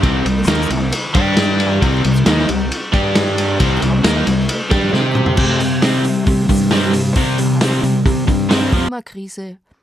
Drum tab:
CC |----------------|----------------|----------------|x---------------|
RD |x-x-x-x-x-x-x-x-|x-x-x-x-x-x-x-x-|x-x-x-x-x-x-----|----------------|
HH |----------------|----------------|----------------|--o-o-o-o-o-o-o-|
SD |----o-------o---|----oo------o---|----o-------o---|----o-------o---|
T2 |----------------|----------------|--------------o-|----------------|
FT |----------------|----------------|---------------o|----------------|
BD |o---------o-----|o---------o-----|o---------o-----|o-------o-o-----|

CC |----------------|
RD |----------------|
HH |o-o-o-o-o-o-o-o-|
SD |----o-------o---|
T2 |----------------|
FT |----------------|
BD |o-------o-o---o-|